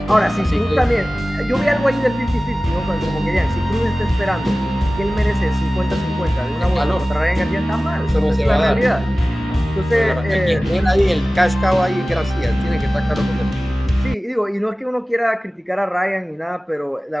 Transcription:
Already playing: F4 G4 A#4
0.07 A#1 A#2 F3 A#3 D#5, snare, closed hi-hat
0.44 F2 F3 C4 F4, kick, closed hi-hat
0.81 G1 G2 D3 G3 F5, kick, closed hi-hat
1.17 G1 G2 D3, closed hi-hat
1.53 A#1 A#2 F3 A#3 F4 A#4, snare, closed hi-hat
1.58 A#5
1.92 closed hi-hat
2.28 G1 G2 D3 B3 F4 A#4, kick, closed hi-hat
2.64 G1 G2 D3 G3, kick, closed hi-hat
3.00 G1 G2 D3, snare, closed hi-hat
3.35 F1 F2 C3 F3 C4 F4 C5, kick, closed hi-hat
3.72 closed hi-hat
4.08 A#1 A#2 F3 A#3 F4 A#4 D5, kick, closed hi-hat
4.44 C2 C3 G3 C4, snare, closed hi-hat
4.81 G1 G2 D3 G3, kick, closed hi-hat
5.17 C2 C3 G3 C4 D#4 A#4 D#5, kick, closed hi-hat
5.54 closed hi-hat
5.90 D#2 D#3 A#3 D#4, snare, closed hi-hat
6.26 A#2 A#3 F4 A#4, kick, closed hi-hat
6.63 C2 C3 G3 C4, kick, closed hi-hat
6.98 C2 C3 G3, closed hi-hat
7.35 D#2 D#3 A#3 D#4 A#4 D#5, snare, closed hi-hat
7.72 closed hi-hat
8.07 C2 C3 G3 E4 A#4 D#5, kick, closed hi-hat
8.45 C2 C3 G3 C4, kick, closed hi-hat
8.81 C2 C3 G3, snare, closed hi-hat
9.18 A#1 A#2 F3 A#3, kick, closed hi-hat
9.54 D#2 D#3 A#3 D#4 A#4 D#5, kick, closed hi-hat
9.90 closed hi-hat
10.28 snare
10.45 mid tom
10.62 C2 C3 G3 C4, snare
10.81 kick
10.98 C2 C3 G3, kick, crash
11.35 C2 C3 G3 A4, ride
11.57 C5
11.70 C3 A3 G5, snare, ride
12.07 C2 C3 G3, ride
12.11 D5
12.30 G5
12.43 C2 C3 A3 G5, kick, ride
12.78 C2 C3 A3, kick, ride
13.15 C2 C3 G3, snare, ride
13.52 C2 C3 G3, ride
13.88 C2 C3 G3, kick, ride

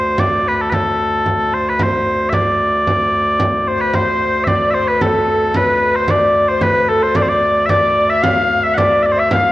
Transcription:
Already playing: D2 C5
0.18 D5, frame drum
0.45 B4, frame drum
0.56 B4
0.61 A4
0.70 A4 B4, frame drum
1.00 frame drum
1.26 frame drum
1.53 C5, frame drum
1.69 B4
1.79 C5, frame drum
2.07 frame drum
2.30 E5, frame drum
2.34 D5
2.87 frame drum
3.14 frame drum
3.40 frame drum
3.67 C5, frame drum
3.81 B4
3.94 C5, frame drum
4.21 frame drum
4.44 D5 E5, frame drum
4.49 D5
4.71 C5 E5, frame drum
4.88 B4
5.01 A4, frame drum
5.28 frame drum
5.54 B4, frame drum
5.95 C5
6.08 D5, frame drum
6.34 frame drum
6.48 C5
6.61 B4, frame drum
6.89 A4, frame drum
7.03 C5
7.15 D5, frame drum
7.22 C5
7.29 D5
7.66 D5 E5, frame drum
7.70 D5
7.97 frame drum
8.08 E5
8.22 F5, frame drum
8.50 frame drum
8.63 E5
8.74 D5 F#5, frame drum
9.03 D5 E5, frame drum
9.12 C5
9.17 E5
9.31 F5, frame drum

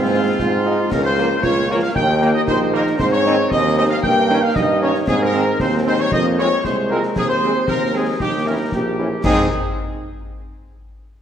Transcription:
Already playing: G#2 G#3 C4 F4
0.13 G#3 C4 F4
0.39 G#2 F4, concert bass drum, snare
0.66 G#3 C4 D#4 F4
0.91 C#2 C#4 A#4, concert bass drum, snare, crash
1.04 C5
1.18 F3 A#3 C#4 F4, snare
1.42 C#2 F4 C#5, concert bass drum, snare
1.69 F3 A#3 C#4 F4 C#5
1.82 F5
1.95 D#2 D#4 G5, concert bass drum
2.22 D#3 A#3 D#4, snare
2.34 D#5
2.46 A#1 D#4 C5, concert bass drum, snare
2.73 D#3 A#3 D#4 A#4
2.87 snare
2.99 G#2 C4 C5, concert bass drum, snare, crash
3.11 C#5
3.26 D#3 G#3 C4 D#4, snare
3.50 D#2 D#5, concert bass drum, snare
3.77 D#3 G#3 C4 D#4 D#5
3.89 F5
4.02 G2 A#3 G5, concert bass drum
4.30 D#3 A#3 C#4 D#4, snare
4.41 F5
4.55 G2 D#4 D#5, concert bass drum, snare
4.81 D#3 A#3 C#4 D#4 C#5
4.95 snare
5.07 G#2 C4 G#4, concert bass drum, snare, crash
5.20 A#4
5.33 D#3 G#3 C4 D#4, snare
5.60 D#2 C4 C5, concert bass drum, snare
5.86 D#3 G#3 C4 D#4 C5
5.99 C#5
6.11 F2 A#3 D#5, concert bass drum
6.38 G#3 C4 F4 C#5, snare
6.63 C2 G#3 C5, concert bass drum, snare
6.89 G#3 C4 F4 A#4
7.03 snare
7.16 D#2 C4 G#4, concert bass drum, snare, crash
7.28 C5
7.42 G#3 C4 G#4, snare
7.67 D#2 A#4, concert bass drum, snare
7.94 G#3 C4 G#4
8.20 D#2 D#4 G4, concert bass drum, snare
8.46 E3 A#3 C#4 E4 A#4
8.72 A#1 A#3 G4, concert bass drum, snare
8.98 E3 A#3 C#4 E4
9.23 G#2 D#3 G#3 C4 D#4 G#4 G#5, concert bass drum, snare, crash

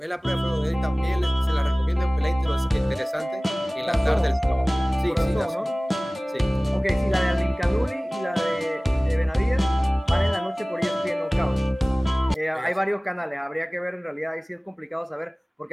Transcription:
0.25 C2 E4
0.74 C4
0.98 C4
1.23 E4
1.47 E4
1.97 C4
2.21 C4
2.46 E4
2.70 C2 D4 C5, kick, closed hi-hat
2.95 E5, snare, closed hi-hat
3.19 C4, closed hi-hat
3.44 E4 E5, snare, closed hi-hat
3.50 D5
3.69 D4 E5, closed hi-hat
3.94 C2 D4, kick, closed hi-hat
4.19 F5, closed hi-hat
4.42 C2 C4, kick, closed hi-hat
4.67 E4 G5, snare, closed hi-hat
4.92 D4, closed hi-hat
5.17 C2 D4 C5, kick, closed hi-hat
5.41 F5, closed hi-hat
5.47 E5
5.66 C4, closed hi-hat
5.90 E4 D5, snare, closed hi-hat
6.15 D4 C5, closed hi-hat
6.39 C2 D4, kick, closed hi-hat
6.65 D5, snare, closed hi-hat
6.89 C2 C4, kick, closed hi-hat
7.13 E4 E5, snare, closed hi-hat
7.38 D4, closed hi-hat
7.62 C2 D4 C5, kick, closed hi-hat
7.87 E5, closed hi-hat
8.11 C4, snare, closed hi-hat
8.36 E4 D5, snare, closed hi-hat
8.61 D4 E5, snare, closed hi-hat
8.85 C2 D4, kick, closed hi-hat
9.10 closed hi-hat
9.34 C2 C4, kick, closed hi-hat
9.58 E4 G5, snare, closed hi-hat
9.83 D4, closed hi-hat
10.08 E2 E4 D5, kick, closed hi-hat
10.33 F5, closed hi-hat
10.57 D4 E5, closed hi-hat
10.82 E4 D5, snare, closed hi-hat
11.07 D4, closed hi-hat
11.31 C2 D4 C5, kick, closed hi-hat
11.56 snare, closed hi-hat
11.81 C2 C4, kick, closed hi-hat
12.05 E4 C6, snare
12.30 C4 D4 A5, snare

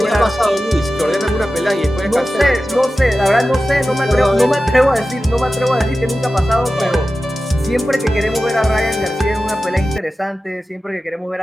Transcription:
Already playing: D3 G3 C4 D4 G4 C5 D5
0.00 closed hi-hat, shaker
0.04 shaker
0.08 shaker
0.11 C4, kick, cross-stick, closed hi-hat, shaker
0.15 shaker
0.18 shaker
0.22 shaker
0.26 shaker
0.29 shaker
0.43 shaker
0.57 closed hi-hat, shaker
0.71 D3 G4 B4, kick, closed hi-hat, shaker
0.85 closed hi-hat, shaker
0.99 G3 C4 G4, shaker
1.14 closed hi-hat, shaker
1.21 closed hi-hat
1.28 G3, kick, cross-stick, shaker
1.42 shaker
1.56 G3 C4 G4, shaker
1.70 closed hi-hat, shaker
1.84 G3, kick, closed hi-hat, shaker
1.98 closed hi-hat, shaker
2.13 D5, shaker
2.27 closed hi-hat, shaker
2.41 kick, cross-stick, closed hi-hat, shaker
2.55 closed hi-hat, shaker
2.69 D5, shaker
2.83 closed hi-hat, shaker
2.97 C3 C4 E4 G4 C5 E5, kick, closed hi-hat, shaker
3.12 closed hi-hat, shaker
3.26 G3 C4 G4, shaker
3.40 closed hi-hat, shaker
3.54 G3 G5, kick, cross-stick, closed hi-hat, shaker
3.68 closed hi-hat, shaker
3.83 G3 C4 G4 G5, shaker
3.97 closed hi-hat, shaker
4.11 E3, kick, closed hi-hat, shaker
4.25 closed hi-hat, shaker
4.39 A5, shaker
4.53 closed hi-hat, shaker
4.67 C4, kick, cross-stick, closed hi-hat, shaker
4.82 shaker
4.96 G5, shaker
5.10 closed hi-hat, shaker
5.24 C3 G4 E5, kick, closed hi-hat, shaker
5.38 closed hi-hat, shaker
5.52 G3 C4 G4, shaker
5.67 closed hi-hat
5.81 G3, kick, cross-stick, closed hi-hat, shaker
5.95 closed hi-hat, shaker
6.09 G3 C4 G4 E5, shaker
6.23 closed hi-hat, shaker
6.37 E3, kick, closed hi-hat, shaker
6.51 closed hi-hat, shaker
6.66 D5, shaker
6.80 closed hi-hat, shaker
6.94 C4, kick, cross-stick, closed hi-hat, shaker
7.08 closed hi-hat, shaker
7.15 shaker
7.22 D5, shaker
7.29 shaker
7.36 closed hi-hat, shaker
7.39 shaker
7.41 shaker
7.43 shaker
7.46 shaker
7.48 D3 D4, closed hi-hat, shaker
7.50 D3 G4 C5, kick, shaker
7.65 closed hi-hat, shaker
7.79 G3 C4 G4, shaker
7.93 closed hi-hat, shaker
8.00 shaker
8.07 G3 E5, kick, cross-stick, closed hi-hat
8.21 closed hi-hat, shaker
8.35 G3 C4 G4 G5, shaker
8.50 closed hi-hat, shaker
8.63 G3 G5, kick, closed hi-hat, shaker
8.78 closed hi-hat, shaker
8.92 shaker
9.06 closed hi-hat, shaker
9.20 C4 A5, kick, cross-stick, closed hi-hat, shaker
9.35 shaker
9.49 shaker
9.63 closed hi-hat, shaker
9.77 D3 G4 G5, kick, closed hi-hat, shaker
9.91 closed hi-hat, shaker

